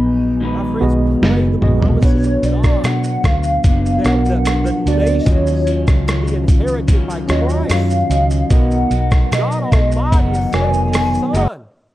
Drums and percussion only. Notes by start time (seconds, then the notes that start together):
1.23 snare
1.62 mid tom
1.82 floor tom
2.03 kick, closed hi-hat, shaker
2.23 shaker
2.43 closed hi-hat, shaker
2.64 kick, cross-stick, shaker
2.84 cross-stick, clap, closed hi-hat, shaker
3.04 shaker
3.24 kick, cross-stick, closed hi-hat, shaker
3.43 shaker
3.64 kick, closed hi-hat, shaker
3.86 shaker
4.04 cross-stick, closed hi-hat, shaker
4.25 shaker
4.45 cross-stick, clap, closed hi-hat, shaker
4.66 shaker
4.87 closed hi-hat, shaker
5.06 shaker
5.26 kick, closed hi-hat, shaker
5.47 shaker
5.67 closed hi-hat, shaker
5.87 kick, cross-stick, shaker
6.08 cross-stick, clap, closed hi-hat, shaker
6.27 shaker
6.48 kick, closed hi-hat, shaker
6.67 shaker
6.88 kick, closed hi-hat, shaker
7.10 shaker
7.29 cross-stick, closed hi-hat, shaker
7.49 shaker
7.70 cross-stick, clap, closed hi-hat, shaker
7.90 shaker
8.11 closed hi-hat, shaker
8.31 shaker
8.50 kick, closed hi-hat, shaker
8.71 shaker
8.91 closed hi-hat, shaker
9.11 kick, cross-stick, shaker
9.32 cross-stick, clap, closed hi-hat, shaker
9.51 shaker
9.72 kick, cross-stick, closed hi-hat, shaker
9.92 shaker
10.12 kick, closed hi-hat, shaker
10.34 shaker
10.53 cross-stick, closed hi-hat, shaker
10.73 shaker
10.93 cross-stick, clap, closed hi-hat, shaker
11.14 shaker
11.35 closed hi-hat, shaker